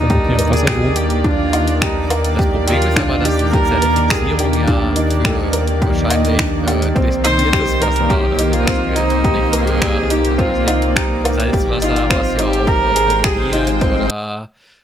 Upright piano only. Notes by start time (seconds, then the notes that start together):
Already playing: D4 D#4 G4 A#4
0.10 G4
0.38 A#4
0.67 G4
0.96 G4
1.24 D4
1.53 D#4
1.82 G4
2.10 A#4
2.39 G4
2.67 G4
2.96 D4
3.25 D#4
3.54 G4
3.82 A#4
4.11 G4
4.40 G4
4.68 D4
4.96 D#4
5.25 G4
5.53 A#4
5.82 G4
6.10 D#5
6.39 D4
6.67 G4
6.95 C4
7.24 D#4
7.52 G4
7.81 A#4
8.10 G4
8.39 D#4
8.67 C4
8.95 D#4
9.24 G4
9.53 A#4
9.81 G4
10.10 D#4
10.38 C4
10.67 D#4
10.96 G4
11.25 A#4
11.53 G4
11.82 D#4
12.10 C4
12.39 D#4
12.67 G4
12.96 G#4
13.25 G4
13.53 D#4
13.81 C4